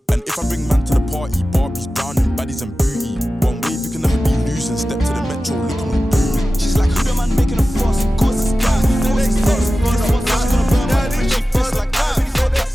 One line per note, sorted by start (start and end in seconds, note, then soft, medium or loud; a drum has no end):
0.41 1.29 A#1 medium
0.41 1.31 A#2 medium
0.41 0.71 A3 soft
0.41 0.71 D4 medium
0.41 0.71 F4 medium
0.88 1.33 A3 medium
0.88 1.34 D4 medium
0.88 1.34 F4 medium
1.33 2.21 F2 medium
1.33 2.23 F2 medium
1.57 2.21 A3 soft
1.57 2.22 D4 medium
1.57 2.22 F4 medium
2.24 3.12 D#2 medium
2.24 3.14 D#3 medium
2.24 2.71 A#3 medium
2.24 2.71 C4 soft
2.24 2.71 G4 medium
2.94 3.59 A#3 medium
2.94 3.59 C4 medium
2.94 3.59 G4 medium
3.16 4.04 A#1 medium
3.16 4.07 A#2 soft
3.62 3.92 A#3 medium
3.62 3.92 C4 medium
3.62 3.92 G4 medium
4.08 4.30 A#1 medium
4.08 4.98 A#2 medium
4.08 4.28 F3 soft
4.08 4.57 A3 medium
4.08 4.28 A3 medium
4.08 4.28 D4 medium
4.08 kick medium
4.08 cross-stick medium
4.08 snare soft
4.31 4.52 A#1 medium
4.31 4.74 F3 medium
4.31 4.74 A3 medium
4.31 4.74 D4 medium
4.31 snare soft
4.54 5.02 A#3 medium
4.54 snare soft
4.77 5.42 F3 medium
4.77 5.43 A3 medium
4.77 5.43 D4 medium
4.77 kick soft
4.77 snare soft
5.00 5.88 F2 medium
5.00 5.90 F2 medium
5.00 5.26 D4 loud
5.00 kick medium
5.00 cross-stick medium
5.00 snare soft
5.23 5.47 C4 medium
5.23 snare soft
5.46 5.90 F3 medium
5.46 5.91 A3 soft
5.46 5.70 A#3 medium
5.46 5.91 D4 medium
5.46 snare soft
5.69 6.61 A3 medium
5.69 kick soft
5.69 cross-stick medium
5.69 snare soft
5.92 6.13 A1 medium
5.92 6.82 A2 soft
5.92 6.11 G3 soft
5.92 6.11 C#4 medium
5.92 6.12 E4 soft
5.92 kick medium
5.92 snare soft
6.15 6.36 A1 medium
6.15 6.57 G3 medium
6.15 6.57 C#4 medium
6.15 6.57 E4 medium
6.15 snare soft
6.37 cross-stick medium
6.37 snare soft
6.61 7.26 G3 medium
6.61 7.26 C#4 medium
6.61 7.26 E4 medium
6.61 kick soft
6.61 snare soft
6.83 7.71 E2 medium
6.83 7.73 E3 medium
6.83 kick medium
6.83 snare soft
7.06 cross-stick medium
7.06 snare soft
7.29 7.73 G3 medium
7.29 7.74 C#4 medium
7.29 7.74 E4 medium
7.29 snare soft
7.52 kick soft
7.52 snare soft
7.74 7.97 D2 medium
7.74 8.64 D3 medium
7.74 8.23 G3 medium
7.74 8.17 A3 medium
7.74 8.17 C4 medium
7.74 8.17 F4 medium
7.74 kick medium
7.74 cross-stick medium
7.74 snare soft
7.97 8.19 D2 medium
7.97 snare soft
8.21 8.86 A3 medium
8.21 8.67 A3 medium
8.21 8.86 C4 medium
8.21 8.87 F4 medium
8.21 snare soft
8.44 kick soft
8.44 snare soft
8.65 9.55 A1 loud
8.65 9.55 A2 medium
8.65 9.12 C4 medium
8.65 kick medium
8.65 cross-stick medium
8.65 snare soft
8.88 9.54 A3 medium
8.88 9.55 C4 medium
8.88 9.54 F4 medium
8.88 snare soft
9.11 9.57 G3 medium
9.11 snare soft
9.35 kick soft
9.35 cross-stick medium
9.35 snare soft
9.58 9.80 F2 medium
9.58 10.48 F3 medium
9.58 9.79 G#3 medium
9.58 9.88 B3 medium
9.58 9.88 D#4 medium
9.58 9.88 G#4 medium
9.58 kick medium
9.58 snare soft
9.79 10.02 F2 medium
9.79 10.27 A#3 medium
9.79 snare soft
10.04 10.35 B3 medium
10.04 10.35 D#4 medium
10.04 10.36 G#4 medium
10.04 cross-stick medium
10.04 snare soft
10.26 10.51 B3 medium
10.26 kick soft
10.26 snare soft
10.50 11.34 A#1 medium
10.50 11.34 A#2 medium
10.50 10.64 F3 soft
10.50 10.64 G#3 medium
10.50 10.74 C4 medium
10.50 10.65 D4 medium
10.50 kick medium
10.50 snare soft
10.72 11.16 F3 medium
10.72 11.16 G#3 medium
10.72 11.19 D4 medium
10.72 11.16 D4 medium
10.72 cross-stick medium
10.72 snare soft
10.97 snare soft
11.19 11.34 A#3 medium
11.19 11.34 F#4 medium
11.19 kick soft
11.19 snare soft